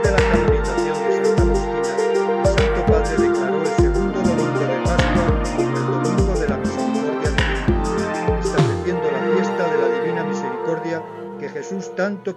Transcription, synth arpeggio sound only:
0, 0, Header, 1, 2, 480
1, 0, Start_track
1, 0, Key_signature, -2, "minor"
1, 0, Tempo, 600000
1, 1104, Time_signature, 4, 2, 24, 8
1, 9796, End_track
2, 0, Start_track
2, 0, Title_t, "Synth arpeggio sound"
2, 0, Program_c, 0, 84
2, 36, Note_on_c, 0, 74, 75
2, 94, Note_off_c, 0, 74, 0
2, 142, Note_on_c, 0, 70, 78
2, 263, Note_off_c, 0, 70, 0
2, 382, Note_on_c, 0, 69, 74
2, 455, Note_off_c, 0, 69, 0
2, 620, Note_on_c, 0, 65, 75
2, 742, Note_off_c, 0, 65, 0
2, 861, Note_on_c, 0, 67, 69
2, 989, Note_off_c, 0, 67, 0
2, 996, Note_on_c, 0, 69, 75
2, 1054, Note_off_c, 0, 69, 0
2, 1103, Note_on_c, 0, 65, 77
2, 1223, Note_off_c, 0, 65, 0
2, 1236, Note_on_c, 0, 67, 70
2, 1332, Note_off_c, 0, 67, 0
2, 1585, Note_on_c, 0, 69, 78
2, 1704, Note_off_c, 0, 69, 0
2, 1718, Note_on_c, 0, 67, 73
2, 1819, Note_off_c, 0, 67, 0
2, 1827, Note_on_c, 0, 70, 74
2, 1952, Note_off_c, 0, 70, 0
2, 1959, Note_on_c, 0, 74, 75
2, 2016, Note_off_c, 0, 74, 0
2, 2065, Note_on_c, 0, 70, 80
2, 2185, Note_off_c, 0, 70, 0
2, 2306, Note_on_c, 0, 69, 74
2, 2377, Note_off_c, 0, 69, 0
2, 2546, Note_on_c, 0, 65, 83
2, 2665, Note_off_c, 0, 65, 0
2, 2789, Note_on_c, 0, 67, 71
2, 2913, Note_off_c, 0, 67, 0
2, 2920, Note_on_c, 0, 69, 69
2, 2976, Note_off_c, 0, 69, 0
2, 3025, Note_on_c, 0, 65, 81
2, 3145, Note_off_c, 0, 65, 0
2, 3159, Note_on_c, 0, 67, 72
2, 3254, Note_off_c, 0, 67, 0
2, 3504, Note_on_c, 0, 70, 76
2, 3624, Note_off_c, 0, 70, 0
2, 3640, Note_on_c, 0, 67, 73
2, 3740, Note_off_c, 0, 67, 0
2, 3747, Note_on_c, 0, 72, 73
2, 3872, Note_off_c, 0, 72, 0
2, 3880, Note_on_c, 0, 74, 73
2, 3936, Note_off_c, 0, 74, 0
2, 3986, Note_on_c, 0, 72, 79
2, 4105, Note_off_c, 0, 72, 0
2, 4222, Note_on_c, 0, 70, 77
2, 4295, Note_off_c, 0, 70, 0
2, 4465, Note_on_c, 0, 65, 78
2, 4584, Note_off_c, 0, 65, 0
2, 4704, Note_on_c, 0, 67, 72
2, 4831, Note_off_c, 0, 67, 0
2, 4836, Note_on_c, 0, 70, 74
2, 4894, Note_off_c, 0, 70, 0
2, 4942, Note_on_c, 0, 67, 78
2, 5063, Note_off_c, 0, 67, 0
2, 5075, Note_on_c, 0, 69, 63
2, 5172, Note_off_c, 0, 69, 0
2, 5422, Note_on_c, 0, 72, 73
2, 5543, Note_off_c, 0, 72, 0
2, 5558, Note_on_c, 0, 69, 72
2, 5659, Note_off_c, 0, 69, 0
2, 5665, Note_on_c, 0, 75, 69
2, 5791, Note_off_c, 0, 75, 0
2, 5800, Note_on_c, 0, 79, 75
2, 5856, Note_off_c, 0, 79, 0
2, 5908, Note_on_c, 0, 72, 75
2, 6026, Note_off_c, 0, 72, 0
2, 6148, Note_on_c, 0, 65, 91
2, 6272, Note_off_c, 0, 65, 0
2, 6385, Note_on_c, 0, 67, 77
2, 6504, Note_off_c, 0, 67, 0
2, 6623, Note_on_c, 0, 69, 96
2, 6743, Note_off_c, 0, 69, 0
2, 6758, Note_on_c, 0, 67, 96
2, 6854, Note_off_c, 0, 67, 0
2, 6863, Note_on_c, 0, 65, 86
2, 7086, Note_off_c, 0, 65, 0
2, 9796, End_track
0, 0, End_of_file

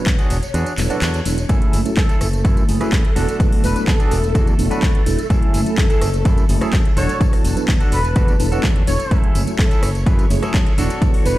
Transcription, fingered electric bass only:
0, 0, Header, 1, 3, 480
1, 0, Start_track
1, 0, Tempo, 476190
1, 1506, Time_signature, 4, 2, 24, 8
1, 11474, End_track
2, 0, Start_track
2, 0, Title_t, "Fingered electric bass"
2, 0, Program_c, 0, 33
2, 63, Note_on_c, 0, 40, 93
2, 156, Note_off_c, 0, 40, 0
2, 305, Note_on_c, 0, 28, 80
2, 397, Note_off_c, 0, 28, 0
2, 544, Note_on_c, 0, 40, 86
2, 637, Note_off_c, 0, 40, 0
2, 785, Note_on_c, 0, 28, 78
2, 877, Note_off_c, 0, 28, 0
2, 1026, Note_on_c, 0, 40, 91
2, 1206, Note_off_c, 0, 40, 0
2, 1267, Note_on_c, 0, 28, 83
2, 1446, Note_off_c, 0, 28, 0
2, 1504, Note_on_c, 0, 42, 98
2, 1597, Note_off_c, 0, 42, 0
2, 1746, Note_on_c, 0, 30, 79
2, 1838, Note_off_c, 0, 30, 0
2, 1986, Note_on_c, 0, 42, 95
2, 2078, Note_off_c, 0, 42, 0
2, 2230, Note_on_c, 0, 30, 79
2, 2466, Note_on_c, 0, 42, 89
2, 2481, Note_off_c, 0, 30, 0
2, 2646, Note_off_c, 0, 42, 0
2, 2707, Note_on_c, 0, 30, 76
2, 2799, Note_off_c, 0, 30, 0
2, 2945, Note_on_c, 0, 42, 87
2, 3037, Note_off_c, 0, 42, 0
2, 3186, Note_on_c, 0, 28, 82
2, 3278, Note_off_c, 0, 28, 0
2, 3425, Note_on_c, 0, 40, 95
2, 3517, Note_off_c, 0, 40, 0
2, 3667, Note_on_c, 0, 28, 78
2, 3759, Note_off_c, 0, 28, 0
2, 3904, Note_on_c, 0, 40, 92
2, 3997, Note_off_c, 0, 40, 0
2, 4147, Note_on_c, 0, 28, 83
2, 4385, Note_on_c, 0, 40, 86
2, 4400, Note_off_c, 0, 28, 0
2, 4565, Note_off_c, 0, 40, 0
2, 4624, Note_on_c, 0, 28, 79
2, 4717, Note_off_c, 0, 28, 0
2, 4863, Note_on_c, 0, 40, 82
2, 4956, Note_off_c, 0, 40, 0
2, 5105, Note_on_c, 0, 28, 83
2, 5197, Note_off_c, 0, 28, 0
2, 5343, Note_on_c, 0, 42, 96
2, 5436, Note_off_c, 0, 42, 0
2, 5586, Note_on_c, 0, 30, 81
2, 5678, Note_off_c, 0, 30, 0
2, 5824, Note_on_c, 0, 42, 93
2, 5917, Note_off_c, 0, 42, 0
2, 6064, Note_on_c, 0, 30, 78
2, 6303, Note_on_c, 0, 42, 86
2, 6318, Note_off_c, 0, 30, 0
2, 6485, Note_off_c, 0, 42, 0
2, 6542, Note_on_c, 0, 30, 80
2, 6636, Note_off_c, 0, 30, 0
2, 6782, Note_on_c, 0, 42, 82
2, 6876, Note_off_c, 0, 42, 0
2, 7022, Note_on_c, 0, 28, 84
2, 7116, Note_off_c, 0, 28, 0
2, 7263, Note_on_c, 0, 40, 98
2, 7357, Note_off_c, 0, 40, 0
2, 7500, Note_on_c, 0, 28, 78
2, 7595, Note_off_c, 0, 28, 0
2, 7744, Note_on_c, 0, 40, 91
2, 7837, Note_off_c, 0, 40, 0
2, 7984, Note_on_c, 0, 28, 78
2, 8223, Note_on_c, 0, 40, 86
2, 8238, Note_off_c, 0, 28, 0
2, 8405, Note_off_c, 0, 40, 0
2, 8465, Note_on_c, 0, 28, 79
2, 8646, Note_off_c, 0, 28, 0
2, 8705, Note_on_c, 0, 40, 94
2, 8886, Note_off_c, 0, 40, 0
2, 8947, Note_on_c, 0, 28, 91
2, 9039, Note_off_c, 0, 28, 0
2, 9184, Note_on_c, 0, 42, 97
2, 9277, Note_off_c, 0, 42, 0
2, 9426, Note_on_c, 0, 30, 80
2, 9518, Note_off_c, 0, 30, 0
2, 9665, Note_on_c, 0, 42, 93
2, 9757, Note_off_c, 0, 42, 0
2, 9904, Note_on_c, 0, 30, 79
2, 10144, Note_on_c, 0, 42, 85
2, 10159, Note_off_c, 0, 30, 0
2, 10325, Note_off_c, 0, 42, 0
2, 10384, Note_on_c, 0, 30, 80
2, 10477, Note_off_c, 0, 30, 0
2, 10624, Note_on_c, 0, 42, 86
2, 10717, Note_off_c, 0, 42, 0
2, 10863, Note_on_c, 0, 28, 85
2, 10956, Note_off_c, 0, 28, 0
2, 11104, Note_on_c, 0, 40, 101
2, 11197, Note_off_c, 0, 40, 0
2, 11345, Note_on_c, 0, 28, 80
2, 11437, Note_off_c, 0, 28, 0
2, 11474, End_track
3, 0, Start_track
3, 0, Title_t, "Muted fingered electric bass strokes"
3, 910, Note_on_c, 9, 29, 41
3, 1011, Note_off_c, 9, 29, 0
3, 1872, Note_on_c, 9, 29, 43
3, 1973, Note_off_c, 9, 29, 0
3, 2832, Note_on_c, 9, 29, 42
3, 2933, Note_off_c, 9, 29, 0
3, 3792, Note_on_c, 9, 29, 42
3, 3893, Note_off_c, 9, 29, 0
3, 4750, Note_on_c, 9, 29, 43
3, 4851, Note_off_c, 9, 29, 0
3, 5709, Note_on_c, 9, 29, 42
3, 5809, Note_off_c, 9, 29, 0
3, 6667, Note_on_c, 9, 29, 41
3, 6767, Note_off_c, 9, 29, 0
3, 7625, Note_on_c, 9, 29, 44
3, 7726, Note_off_c, 9, 29, 0
3, 9549, Note_on_c, 9, 29, 42
3, 9650, Note_off_c, 9, 29, 0
3, 10510, Note_on_c, 9, 29, 41
3, 10611, Note_off_c, 9, 29, 0
3, 11474, End_track
0, 0, End_of_file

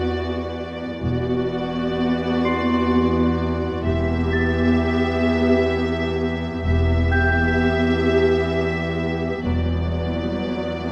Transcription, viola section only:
0, 0, Header, 1, 2, 480
1, 0, Start_track
1, 0, Key_signature, 1, "minor"
1, 0, Tempo, 938967
1, 523, Time_signature, 3, 2, 24, 8
1, 5580, End_track
2, 0, Start_track
2, 0, Title_t, "Viola section"
2, 0, Program_c, 0, 48
2, 0, Note_on_c, 0, 59, 42
2, 0, Note_on_c, 0, 66, 42
2, 502, Note_off_c, 0, 59, 0
2, 503, Note_off_c, 0, 66, 0
2, 520, Note_on_c, 0, 59, 52
2, 521, Note_on_c, 0, 66, 48
2, 1944, Note_off_c, 0, 59, 0
2, 1944, Note_off_c, 0, 66, 0
2, 1966, Note_on_c, 0, 59, 56
2, 1967, Note_on_c, 0, 67, 50
2, 3377, Note_off_c, 0, 59, 0
2, 3378, Note_off_c, 0, 67, 0
2, 3400, Note_on_c, 0, 67, 48
2, 3401, Note_on_c, 0, 59, 52
2, 4812, Note_off_c, 0, 59, 0
2, 4812, Note_off_c, 0, 67, 0
2, 4829, Note_on_c, 0, 59, 40
2, 4831, Note_on_c, 0, 54, 42
2, 5580, Note_off_c, 0, 54, 0
2, 5580, Note_off_c, 0, 59, 0
2, 5580, End_track
0, 0, End_of_file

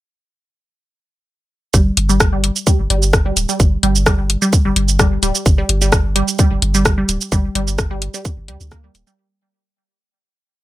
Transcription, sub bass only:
0, 0, Header, 1, 2, 480
1, 0, Start_track
1, 0, Tempo, 465116
1, 1796, Time_signature, 4, 2, 24, 8
1, 10977, End_track
2, 0, Start_track
2, 0, Title_t, "Sub bass"
2, 0, Program_c, 0, 38
2, 1794, Note_on_c, 0, 31, 101
2, 1974, Note_off_c, 0, 31, 0
2, 2036, Note_on_c, 0, 31, 95
2, 2588, Note_off_c, 0, 31, 0
2, 2882, Note_on_c, 0, 31, 78
2, 2965, Note_off_c, 0, 31, 0
2, 2995, Note_on_c, 0, 31, 98
2, 3427, Note_off_c, 0, 31, 0
2, 3474, Note_on_c, 0, 26, 103
2, 3568, Note_off_c, 0, 26, 0
2, 3714, Note_on_c, 0, 31, 103
2, 3894, Note_off_c, 0, 31, 0
2, 3954, Note_on_c, 0, 31, 97
2, 4507, Note_off_c, 0, 31, 0
2, 4801, Note_on_c, 0, 31, 76
2, 4885, Note_off_c, 0, 31, 0
2, 4914, Note_on_c, 0, 31, 96
2, 5346, Note_off_c, 0, 31, 0
2, 5394, Note_on_c, 0, 26, 101
2, 5488, Note_off_c, 0, 26, 0
2, 5634, Note_on_c, 0, 31, 98
2, 5814, Note_off_c, 0, 31, 0
2, 5875, Note_on_c, 0, 31, 99
2, 6428, Note_off_c, 0, 31, 0
2, 6722, Note_on_c, 0, 31, 82
2, 6805, Note_off_c, 0, 31, 0
2, 6835, Note_on_c, 0, 31, 96
2, 7267, Note_off_c, 0, 31, 0
2, 7316, Note_on_c, 0, 26, 106
2, 7409, Note_off_c, 0, 26, 0
2, 7555, Note_on_c, 0, 31, 101
2, 7735, Note_off_c, 0, 31, 0
2, 7796, Note_on_c, 0, 31, 98
2, 8348, Note_off_c, 0, 31, 0
2, 8642, Note_on_c, 0, 31, 79
2, 8755, Note_on_c, 0, 38, 81
2, 8771, Note_off_c, 0, 31, 0
2, 8848, Note_off_c, 0, 38, 0
2, 8882, Note_on_c, 0, 38, 111
2, 9187, Note_off_c, 0, 38, 0
2, 9236, Note_on_c, 0, 26, 102
2, 9328, Note_off_c, 0, 26, 0
2, 10977, End_track
0, 0, End_of_file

